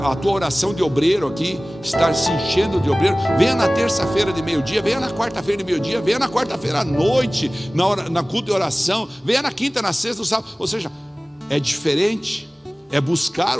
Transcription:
0.00 1.91 C#2 medium
0.00 0.63 C#4 medium
0.00 1.58 E4 medium
0.00 1.58 A4 medium
0.00 1.57 C#5 medium
0.63 1.27 E3 medium
0.63 1.27 A3 soft
0.63 1.27 C#4 medium
1.29 1.93 E3 medium
1.29 1.93 A3 soft
1.29 1.93 C#4 medium
1.93 3.99 E1 medium
1.93 3.99 E2 medium
1.93 2.26 E4 medium
1.93 2.26 G4 medium
1.93 2.26 A#4 medium
1.93 2.28 E5 loud
2.26 2.91 A4 medium
2.26 2.91 E5 medium
2.26 2.90 A5 loud
2.60 3.27 E3 medium
2.60 3.27 G3 medium
2.60 3.27 A#3 medium
2.92 3.29 G5 loud
2.96 3.28 G4 medium
3.25 4.00 E3 medium
3.25 4.00 G3 medium
3.25 3.64 E5 loud
3.29 4.01 A#3 medium
3.29 3.62 E4 medium
3.62 4.82 C#4 medium
3.62 5.76 E4 medium
3.62 5.76 A4 medium
3.62 5.74 C#5 loud
4.02 6.89 A1 medium
4.02 6.85 A2 medium
4.83 5.76 E3 medium
4.83 5.76 A3 medium
4.83 5.77 C#4 medium
5.78 6.90 E3 medium
5.78 6.90 A3 medium
5.78 6.90 C#4 medium
6.82 10.81 D2 medium
6.87 10.85 A2 soft
6.91 10.90 D3 soft
6.91 10.93 D5 medium
6.95 10.94 A3 soft
7.00 10.98 F4 medium
7.04 11.03 A4 medium

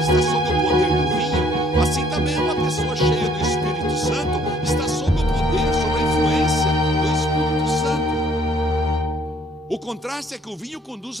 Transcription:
0.00 1.74 G#4 soft
0.00 1.73 B4 soft
0.00 1.70 F#5 soft
0.00 1.70 G#5 soft
0.07 0.15 D#2 soft
0.07 0.17 D#2 soft
0.07 0.33 D#3 soft
0.07 0.27 F#4 soft
0.07 0.27 B4 soft
0.26 0.38 D#2 soft
0.26 0.34 F#4 soft
0.26 0.36 F#4 soft
0.49 0.57 D#2 soft
0.49 0.58 D#2 soft
0.49 0.74 D#4 soft
0.49 0.58 F#4 soft
0.49 0.57 G#4 soft
0.69 0.79 D#2 soft
0.69 0.89 F#4 soft
0.69 0.89 B4 soft
0.89 0.99 D#2 soft
0.89 1.00 D#2 soft
0.89 1.16 D#3 soft
0.89 0.97 F#4 soft
0.89 0.99 F#4 soft
1.10 1.21 D#2 soft
1.10 1.20 F#4 soft
1.10 1.18 G#4 soft
1.32 1.41 D#2 soft
1.32 1.58 D#4 soft
1.32 1.52 F#4 soft
1.32 1.52 B4 soft
1.52 1.62 D#2 soft
1.52 1.60 F#4 soft
1.52 1.61 F#4 soft
1.74 1.83 D#2 soft
1.74 1.99 D#3 soft
1.74 1.94 F#4 soft
1.74 5.04 G#4 soft
1.74 1.93 B4 soft
1.74 5.03 B4 soft
1.74 5.04 F#5 soft
1.74 4.84 G#5 soft
1.95 2.03 D#2 soft
1.95 2.03 F#4 soft
1.95 2.04 F#4 soft
2.16 2.25 D#2 soft
2.16 2.41 D#4 soft
2.16 2.25 F#4 soft
2.16 2.24 G#4 soft
2.36 2.45 D#2 soft
2.36 2.56 F#4 soft
2.36 2.55 B4 soft
2.56 2.66 D#2 soft
2.56 2.83 D#3 soft
2.56 2.64 F#4 soft
2.56 2.66 F#4 soft
2.78 2.87 D#2 soft
2.78 2.86 F#4 soft
2.78 2.86 G#4 soft
2.99 3.08 D#2 soft
2.99 3.24 D#3 soft
2.99 3.18 F#4 soft
2.99 3.18 B4 soft
3.20 3.29 D#2 soft
3.20 3.28 F#4 soft
3.20 3.29 F#4 soft
3.40 3.48 D#2 soft
3.40 3.50 D#2 soft
3.40 3.65 D#3 soft
3.40 3.60 F#4 soft
3.40 3.61 B4 soft
3.61 3.69 D#2 soft
3.61 3.70 F#4 soft
3.61 3.71 F#4 soft
3.82 3.90 D#2 soft
3.82 3.92 D#2 soft
3.82 4.08 D#4 soft
3.82 3.90 F#4 soft
3.82 3.93 G#4 soft
4.02 4.10 D#2 soft
4.02 4.23 F#4 soft
4.02 4.23 B4 soft
4.23 4.31 D#2 soft
4.23 4.33 D#2 soft
4.23 4.49 D#3 soft
4.23 4.33 F#4 soft
4.23 4.34 F#4 soft
4.43 4.51 D#2 soft
4.43 4.54 F#4 soft
4.43 4.54 G#4 soft
4.64 4.72 D#2 soft
4.64 4.74 D#2 soft
4.64 4.90 D#4 soft
4.64 4.85 F#4 soft
4.64 4.85 B4 soft
4.86 4.94 D#2 soft
4.86 4.94 F#4 soft
4.86 4.96 F#4 soft
5.07 8.91 D#2 soft
5.07 8.92 D#2 soft
5.07 8.92 D#4 soft
5.07 8.93 G4 soft
5.07 8.91 A#4 soft
5.07 8.93 A#4 soft
5.07 8.91 G5 soft
5.07 8.94 G5 soft
5.07 taiko low medium
5.07 impact soft

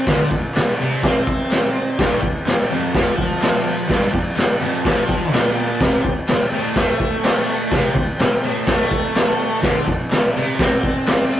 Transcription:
0.06 0.29 D3 loud
0.06 0.39 A4 loud
0.06 0.39 D5 medium
0.06 0.40 F#5 loud
0.06 kick medium
0.06 snare loud
0.06 crash medium
0.30 muted distorted electric guitar stroke medium
0.30 kick medium
0.54 0.87 A4 medium
0.54 0.88 D5 medium
0.54 0.88 F#5 medium
0.54 muted distorted electric guitar stroke medium
0.54 snare loud
0.54 clap medium
0.54 crash medium
0.81 1.03 C3 loud
1.02 1.98 C4 loud
1.02 1.35 A4 medium
1.02 1.36 D5 medium
1.02 1.24 E5 medium
1.02 kick loud
1.02 snare loud
1.02 crash medium
1.26 1.48 E5 medium
1.26 kick medium
1.48 1.82 A4 medium
1.48 1.82 D5 medium
1.48 1.83 F#5 loud
1.48 clap medium
1.48 crash medium
1.52 snare loud
1.73 1.96 A5 medium
1.94 2.29 G4 medium
1.94 2.30 D5 loud
1.94 2.30 G5 loud
1.99 2.22 G2 loud
1.99 kick loud
1.99 snare loud
1.99 crash medium
2.23 muted distorted electric guitar stroke medium
2.23 kick medium
2.44 2.78 G4 medium
2.44 2.79 D5 medium
2.44 2.79 G5 medium
2.44 muted distorted electric guitar stroke medium
2.44 snare loud
2.44 clap medium
2.44 crash medium
2.70 2.93 F2 loud
2.91 3.89 F3 loud
2.91 3.25 G4 medium
2.91 3.26 D5 medium
2.91 3.26 F#5 medium
2.91 kick loud
2.95 snare loud
2.95 crash medium
3.18 kick medium
3.41 3.74 G4 medium
3.41 3.75 D5 medium
3.41 3.75 E5 loud
3.41 snare loud
3.41 clap loud
3.41 crash medium
3.88 4.11 G2 loud
3.88 4.21 G4 loud
3.88 4.22 D5 loud
3.88 4.22 A5 loud
3.88 kick loud
3.88 snare loud
3.88 crash medium
4.13 muted distorted electric guitar stroke medium
4.13 kick medium
4.36 4.70 G4 medium
4.36 4.70 D5 medium
4.36 4.70 F#5 medium
4.36 muted distorted electric guitar stroke medium
4.36 snare loud
4.36 clap loud
4.36 crash medium
4.61 4.84 F2 loud
4.61 clap medium
4.84 5.33 F3 loud
4.84 5.17 G4 medium
4.84 5.09 D5 medium
4.84 5.18 G5 medium
4.84 kick loud
4.84 snare loud
4.84 crash medium
5.09 5.32 D5 medium
5.09 kick medium
5.33 5.80 A#2 loud
5.33 5.66 G4 medium
5.33 5.66 D5 medium
5.33 5.67 G5 loud
5.33 5.77 A5 medium
5.33 snare loud
5.33 clap loud
5.33 crash medium
5.79 6.04 C3 loud
5.79 6.13 G4 loud
5.79 6.13 C5 medium
5.79 6.13 G5 loud
5.79 kick loud
5.79 snare loud
5.79 crash medium
6.04 muted distorted electric guitar stroke soft
6.04 kick medium
6.27 6.61 G4 medium
6.27 6.62 C5 medium
6.27 6.62 G5 medium
6.27 muted distorted electric guitar stroke medium
6.27 snare loud
6.27 clap loud
6.27 crash medium
6.53 6.76 A2 loud
6.74 7.72 A3 loud
6.74 7.08 G4 medium
6.74 7.09 C5 medium
6.74 7.09 E5 medium
6.74 kick loud
6.74 snare loud
6.74 crash medium
7.00 kick medium
7.23 7.56 G4 medium
7.23 7.56 C5 medium
7.23 7.56 G5 loud
7.23 snare loud
7.23 clap loud
7.23 crash medium
7.71 7.94 C3 loud
7.71 8.05 G4 loud
7.71 8.04 C5 loud
7.71 8.05 G5 loud
7.71 kick loud
7.71 snare loud
7.71 crash medium
7.95 muted distorted electric guitar stroke medium
7.95 kick medium
8.16 8.51 G4 medium
8.16 8.51 C5 medium
8.16 8.52 G5 loud
8.16 crash medium
8.20 muted distorted electric guitar stroke medium
8.20 snare loud
8.20 clap medium
8.44 8.67 A2 loud
8.66 9.62 A3 loud
8.66 9.00 G4 medium
8.66 9.00 C5 medium
8.66 9.01 G5 medium
8.66 kick loud
8.66 snare loud
8.66 crash medium
8.91 kick medium
9.15 9.49 G4 medium
9.15 9.48 C5 medium
9.15 9.49 G5 loud
9.15 snare loud
9.15 clap loud
9.15 crash medium
9.62 9.86 D3 loud
9.62 9.96 A4 loud
9.62 9.97 D5 medium
9.62 9.97 F#5 loud
9.62 kick loud
9.62 snare loud
9.62 crash medium
9.87 muted distorted electric guitar stroke medium
9.87 kick medium
10.10 10.44 A4 loud
10.10 10.44 D5 medium
10.10 10.44 E5 loud
10.10 muted distorted electric guitar stroke medium
10.10 snare loud
10.10 clap loud
10.10 crash medium
10.36 10.59 C3 loud
10.59 11.39 C4 loud
10.59 10.93 A4 medium
10.59 10.93 D5 medium
10.59 10.93 F#5 loud
10.59 kick loud
10.59 snare loud
10.59 crash medium
10.83 kick medium
11.07 11.39 A4 medium
11.07 11.39 D5 medium
11.07 11.39 E5 medium
11.07 snare loud
11.07 clap loud
11.07 crash medium

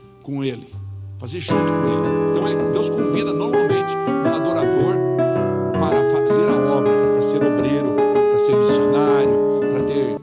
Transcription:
1.48 2.00 E2 medium
1.48 5.93 E3 soft
1.48 1.86 G#3 soft
1.48 2.04 D4 soft
1.48 2.41 G#4 medium
1.87 3.71 G#3 soft
2.04 2.56 E2 medium
2.04 2.97 D4 medium
2.42 3.52 G#4 soft
2.59 3.11 E2 medium
2.98 3.69 D4 soft
3.14 3.66 E2 medium
3.53 3.69 G#4 medium
3.69 4.22 A2 medium
3.69 4.62 G4 medium
4.07 5.90 C#4 medium
4.25 4.77 A2 medium
4.25 5.18 E4 soft
4.62 5.89 F#4 soft
4.80 5.33 A2 medium
5.19 6.49 E4 soft
5.36 5.74 G2 medium
5.74 5.91 F#2 medium
5.91 6.44 E2 medium
5.91 6.85 G#4 medium
6.30 8.51 G#3 medium
6.48 7.00 E2 medium
6.48 7.41 D4 medium
6.86 7.97 G#4 medium
7.03 7.55 E2 medium
7.41 8.17 D4 medium
7.58 8.10 E2 medium
7.98 8.15 G#4 medium
8.14 8.66 E2 medium
8.14 9.06 G#4 medium
8.52 10.17 G#3 medium
8.68 9.21 E2 medium
8.68 9.61 D4 medium
9.07 10.17 G#4 medium
9.24 9.76 E2 medium
9.62 10.17 D4 soft
9.79 10.17 E2 medium

